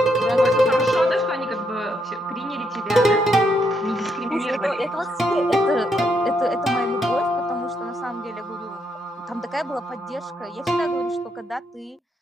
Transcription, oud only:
0, 0, Header, 1, 2, 480
1, 0, Start_track
1, 0, Tempo, 500000
1, 11508, End_track
2, 0, Start_track
2, 0, Title_t, "Oud"
2, 0, Program_c, 0, 24
2, 57, Note_on_c, 0, 72, 38
2, 126, Note_off_c, 0, 72, 0
2, 144, Note_on_c, 0, 72, 46
2, 195, Note_off_c, 0, 72, 0
2, 207, Note_on_c, 0, 72, 41
2, 272, Note_off_c, 0, 72, 0
2, 282, Note_on_c, 0, 72, 45
2, 346, Note_off_c, 0, 72, 0
2, 365, Note_on_c, 0, 72, 39
2, 421, Note_off_c, 0, 72, 0
2, 433, Note_on_c, 0, 72, 49
2, 487, Note_off_c, 0, 72, 0
2, 498, Note_on_c, 0, 72, 41
2, 556, Note_off_c, 0, 72, 0
2, 567, Note_on_c, 0, 72, 48
2, 619, Note_off_c, 0, 72, 0
2, 631, Note_on_c, 0, 72, 42
2, 681, Note_off_c, 0, 72, 0
2, 692, Note_on_c, 0, 72, 50
2, 753, Note_off_c, 0, 72, 0
2, 764, Note_on_c, 0, 72, 45
2, 827, Note_off_c, 0, 72, 0
2, 839, Note_on_c, 0, 72, 56
2, 880, Note_off_c, 0, 72, 0
2, 892, Note_on_c, 0, 72, 47
2, 970, Note_off_c, 0, 72, 0
2, 2784, Note_on_c, 0, 68, 77
2, 2838, Note_off_c, 0, 68, 0
2, 2842, Note_on_c, 0, 71, 74
2, 2911, Note_off_c, 0, 71, 0
2, 2928, Note_on_c, 0, 68, 83
2, 3122, Note_off_c, 0, 68, 0
2, 3134, Note_on_c, 0, 68, 63
2, 3195, Note_off_c, 0, 68, 0
2, 3199, Note_on_c, 0, 67, 85
2, 4985, Note_off_c, 0, 67, 0
2, 4989, Note_on_c, 0, 65, 74
2, 5299, Note_off_c, 0, 65, 0
2, 5306, Note_on_c, 0, 67, 73
2, 5670, Note_off_c, 0, 67, 0
2, 5682, Note_on_c, 0, 67, 52
2, 5740, Note_off_c, 0, 67, 0
2, 5744, Note_on_c, 0, 65, 69
2, 6393, Note_off_c, 0, 65, 0
2, 6396, Note_on_c, 0, 67, 81
2, 6725, Note_off_c, 0, 67, 0
2, 6739, Note_on_c, 0, 65, 72
2, 9547, Note_off_c, 0, 65, 0
2, 10243, Note_on_c, 0, 65, 69
2, 10757, Note_off_c, 0, 65, 0
2, 11508, End_track
0, 0, End_of_file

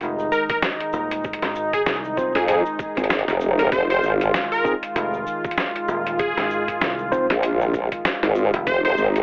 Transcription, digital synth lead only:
0, 0, Header, 1, 2, 480
1, 0, Start_track
1, 0, Key_signature, -4, "minor"
1, 0, Tempo, 618557
1, 965, Time_signature, 4, 2, 24, 8
1, 7156, End_track
2, 0, Start_track
2, 0, Title_t, "Digital synth lead"
2, 0, Program_c, 0, 84
2, 247, Note_on_c, 0, 70, 91
2, 335, Note_off_c, 0, 70, 0
2, 384, Note_on_c, 0, 70, 81
2, 449, Note_off_c, 0, 70, 0
2, 1348, Note_on_c, 0, 68, 93
2, 1411, Note_off_c, 0, 68, 0
2, 1445, Note_on_c, 0, 68, 80
2, 1534, Note_off_c, 0, 68, 0
2, 1827, Note_on_c, 0, 68, 89
2, 1890, Note_off_c, 0, 68, 0
2, 1931, Note_on_c, 0, 68, 79
2, 2017, Note_off_c, 0, 68, 0
2, 2787, Note_on_c, 0, 70, 85
2, 2850, Note_off_c, 0, 70, 0
2, 2889, Note_on_c, 0, 72, 93
2, 2998, Note_off_c, 0, 72, 0
2, 3027, Note_on_c, 0, 72, 98
2, 3194, Note_off_c, 0, 72, 0
2, 3506, Note_on_c, 0, 70, 97
2, 3674, Note_off_c, 0, 70, 0
2, 4806, Note_on_c, 0, 68, 100
2, 5485, Note_off_c, 0, 68, 0
2, 6727, Note_on_c, 0, 72, 98
2, 6837, Note_off_c, 0, 72, 0
2, 6865, Note_on_c, 0, 72, 99
2, 7033, Note_off_c, 0, 72, 0
2, 7156, End_track
0, 0, End_of_file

